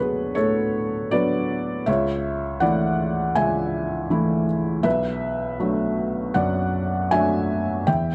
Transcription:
0.00 1.90 D2 soft
0.00 0.33 F#3 soft
0.00 0.33 B3 soft
0.00 0.33 D4 soft
0.00 0.34 G#4 soft
0.00 0.36 A4 soft
0.00 0.36 B4 soft
0.00 0.35 C#5 medium
0.35 1.10 A2 soft
0.35 1.08 A4 soft
0.35 1.12 C#5 medium
1.11 1.83 F#3 soft
1.11 1.84 B3 soft
1.11 1.84 D4 soft
1.11 1.84 B4 soft
1.11 1.87 D5 medium
1.86 2.59 C#2 soft
1.86 2.58 C#5 medium
1.86 2.61 E5 medium
2.60 3.32 E3 soft
2.60 3.32 A3 soft
2.60 3.32 E4 soft
2.60 3.32 D5 medium
2.60 3.35 F#5 medium
3.35 4.08 C#2 soft
3.35 4.44 E5 medium
3.35 4.47 G#5 medium
4.10 4.81 E3 soft
4.10 4.81 A3 soft
4.10 4.81 E4 soft
4.83 5.57 B1 soft
4.83 6.31 B4 medium
4.83 6.34 E5 medium
5.60 6.31 F#3 soft
5.60 6.31 A3 soft
5.60 6.32 D4 soft
6.34 7.09 F#2 soft
6.34 7.07 D5 soft
6.34 7.11 F#5 medium
7.11 7.84 F#3 soft
7.11 7.84 A3 soft
7.11 7.84 D4 soft
7.11 7.84 E5 medium
7.11 7.87 G#5 medium
7.87 8.14 E2 soft
7.87 8.14 E5 medium
7.87 8.14 G5 medium

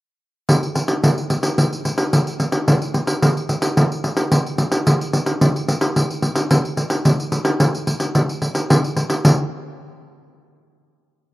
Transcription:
0.49 pandeiro medium
0.63 pandeiro soft
0.75 pandeiro medium
0.88 pandeiro medium
1.04 pandeiro medium
1.18 pandeiro soft
1.30 pandeiro medium
1.43 pandeiro medium
1.58 pandeiro medium
1.73 pandeiro soft
1.85 pandeiro medium
1.98 pandeiro medium
2.13 pandeiro medium
2.27 pandeiro soft
2.40 pandeiro medium
2.52 pandeiro medium
2.68 pandeiro medium
2.82 pandeiro soft
2.94 pandeiro medium
3.07 pandeiro medium
3.22 pandeiro medium
3.37 pandeiro soft
3.49 pandeiro medium
3.62 pandeiro medium
3.77 pandeiro medium
3.92 pandeiro soft
4.04 pandeiro medium
4.17 pandeiro medium
4.32 pandeiro medium
4.46 pandeiro soft
4.58 pandeiro medium
4.72 pandeiro medium
4.87 pandeiro medium
5.01 pandeiro soft
5.13 pandeiro medium
5.26 pandeiro medium
5.41 pandeiro medium
5.56 pandeiro soft
5.68 pandeiro medium
5.81 pandeiro medium
5.96 pandeiro medium
6.11 pandeiro soft
6.22 pandeiro medium
6.36 pandeiro medium
6.51 pandeiro medium
6.65 pandeiro soft
6.77 pandeiro medium
6.90 pandeiro medium
7.05 pandeiro medium
7.20 pandeiro soft
7.32 pandeiro medium
7.45 pandeiro medium
7.60 pandeiro medium
7.75 pandeiro soft
7.87 pandeiro medium
8.00 pandeiro medium
8.15 pandeiro medium
8.29 pandeiro soft
8.42 pandeiro medium
8.55 pandeiro medium
8.70 pandeiro medium
8.84 pandeiro soft
8.97 pandeiro medium
9.10 pandeiro medium
9.25 pandeiro medium

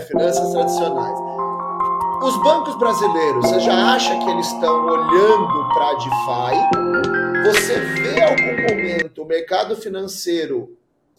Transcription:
0.13 3.39 F3 medium
0.13 3.40 F4 medium
0.13 3.41 G4 medium
0.13 0.33 E5 medium
0.18 3.42 C5 medium
0.36 0.54 F5 medium
0.57 0.74 G5 medium
0.77 0.95 G#5 medium
0.98 1.36 A#5 medium
1.39 1.56 C6 medium
1.60 1.77 C#6 medium
1.80 1.97 C6 loud
2.00 2.18 A#5 medium
2.21 2.39 C6 medium
2.42 2.81 A#5 medium
2.83 3.00 C6 medium
3.04 3.21 G#5 medium
3.41 6.68 A#3 medium
3.41 6.69 F4 medium
3.41 6.69 C5 medium
3.41 3.62 E5 loud
3.46 6.70 C#5 medium
3.65 3.82 F5 medium
3.85 4.03 G5 medium
4.06 4.24 G#5 medium
4.27 4.65 A#5 medium
4.68 4.85 C6 medium
4.88 5.06 C#6 medium
5.09 5.26 C6 loud
5.30 5.47 A#5 medium
5.50 5.67 C6 medium
5.71 6.09 A#5 medium
6.12 6.50 G#5 medium
6.52 6.70 G5 medium
6.71 6.95 F1 loud
6.71 9.02 F3 medium
6.71 9.02 F4 medium
6.71 9.02 G4 medium
6.71 6.91 E6 medium
6.71 kick loud
6.71 closed hi-hat medium
6.76 9.02 C5 medium
6.94 7.04 G#2 loud
6.94 7.11 F6 medium
7.04 7.73 F1 loud
7.04 kick medium
7.04 closed hi-hat medium
7.14 7.31 G6 medium
7.35 7.52 G#6 medium
7.45 closed hi-hat soft
7.50 closed hi-hat medium
7.55 7.94 A#6 medium
7.55 clap loud
7.55 closed hi-hat medium
7.61 closed hi-hat medium
7.76 8.55 G#1 loud
7.96 8.14 C7 medium
7.96 closed hi-hat medium
8.17 8.34 C#7 medium
8.17 cross-stick loud
8.17 closed hi-hat medium
8.27 closed hi-hat medium
8.38 8.55 C7 loud
8.38 closed hi-hat medium
8.58 8.68 F1 loud
8.58 8.75 A#6 medium
8.68 9.02 C2 loud
8.68 kick medium
8.68 closed hi-hat medium
8.79 8.96 C7 medium

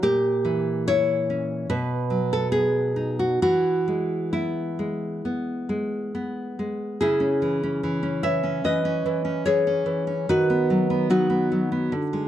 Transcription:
0.03 1.65 A#2 medium
0.03 0.84 G4 medium
0.45 1.69 E3 soft
0.88 1.70 E4 medium
0.88 1.66 C#5 loud
1.30 1.70 C#4 soft
1.70 3.37 B2 medium
1.70 2.29 B4 medium
2.10 3.41 F#3 soft
2.33 2.51 A4 medium
2.52 3.41 B3 soft
2.52 3.15 G#4 medium
2.96 3.41 D#4 soft
3.19 3.41 F#4 medium
3.42 5.21 E3 medium
3.42 4.30 F#4 medium
3.88 4.78 G#3 soft
4.33 5.24 B3 soft
4.33 6.55 E4 medium
4.79 5.68 G#3 soft
5.25 6.13 B3 soft
5.69 6.58 G#3 soft
6.15 7.01 B3 soft
6.59 7.02 G#3 soft
7.01 8.61 C#3 medium
7.01 8.20 E4 medium
7.01 8.20 G#4 medium
7.20 7.62 C#4 soft
7.42 7.82 E3 soft
7.63 8.02 C#4 soft
7.83 8.22 E3 soft
8.03 8.42 C#4 soft
8.23 8.63 E3 soft
8.23 8.62 C#5 medium
8.23 8.63 E5 medium
8.43 8.84 C#4 soft
8.64 9.04 E3 soft
8.64 9.43 B4 medium
8.64 9.43 D#5 medium
8.85 9.23 C#4 soft
9.06 9.45 E3 soft
9.25 9.66 C#4 soft
9.46 9.85 E3 soft
9.46 10.24 G#4 medium
9.46 10.25 C#5 medium
9.67 10.06 C#4 soft
9.86 10.28 E3 soft
10.07 10.28 C#4 soft
10.29 11.89 D#3 medium
10.29 11.07 F#4 medium
10.29 11.07 B4 medium
10.50 10.89 B3 soft
10.70 11.09 F#3 soft
10.90 11.29 B3 soft
11.10 11.50 F#3 medium
11.10 12.27 D#4 medium
11.10 12.27 F#4 medium
11.30 11.71 B3 soft
11.52 11.93 F#3 soft
11.72 11.93 B3 soft
11.92 12.27 D3 medium
12.13 12.27 G#3 soft

